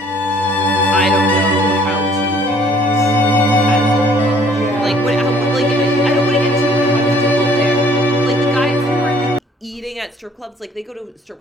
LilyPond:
<<
  \new Staff \with { instrumentName = "Violin" } { \time 4/4 \key g \major \tempo 4 = 52 a''4 b''16 a''16 g''8 fis''4. e''16 c''16 | d''2.~ d''8 fis''8 | }
  \new Staff \with { instrumentName = "Violin" } { \time 4/4 \key g \major b'2 c''2 | g'1 | }
  \new Staff \with { instrumentName = "Viola" } { \time 4/4 \key g \major d'2 d'2 | d'1 | }
  \new Staff \with { instrumentName = "Cello" } { \clef bass \time 4/4 \key g \major g,2 a,2 | b,1 | }
>>